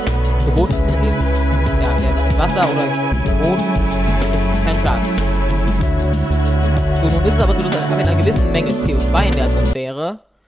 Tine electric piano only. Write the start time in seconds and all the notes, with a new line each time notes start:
Already playing: B3 F#4 A4 C#5 D5
0.68 C#3 C#4 G#4 B4
0.73 E5
1.65 C#3 C#4 G#4 B4 E5
3.23 F#3 C#4 G#4 A4
3.28 E5
4.21 F#3 C#4 G#4 A4 E5
5.78 D3 D4 F#4 C#5
5.83 E5
6.75 D3 D4 F#4 C#5 E5
7.89 D3 D4 F#4 C#5 E5
8.34 B3 F#4 A4 C#5
8.38 D5
9.31 B3 F#4 A4 C#5 D5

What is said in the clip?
gebunden in, ja, in der, im Wasser oder im Boden richtet es keinen Schaden an. So, nun ist es aber so, dass ab einer gewissen Menge CO2 in der Atmosphäre